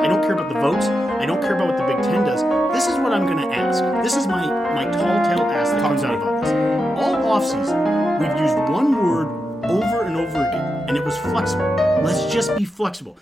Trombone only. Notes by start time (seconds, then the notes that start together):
Already playing: D#4
0.55 A#3
0.73 C4
1.09 A#3
1.27 D4
1.45 C4
1.98 B3
2.33 D#4
2.69 F4
3.05 C#4
3.41 A#3
3.59 C4
3.95 A#3
4.12 C#4
4.48 A#3
4.83 D4
5.01 F4
5.36 F4
5.55 D4
6.26 A#3
6.44 C4
6.80 A#3
6.97 C#4
7.15 C4
7.51 C#4
7.68 D#4
8.04 F4
8.21 D#4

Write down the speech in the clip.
I don't care about the votes. I don't care about what the Big Ten does. This is what I'm going to ask. This is my my tall tale ask that comes out me. about this. All offseason, we've used one word over and over again, and it was flexible. Let's just be flexible.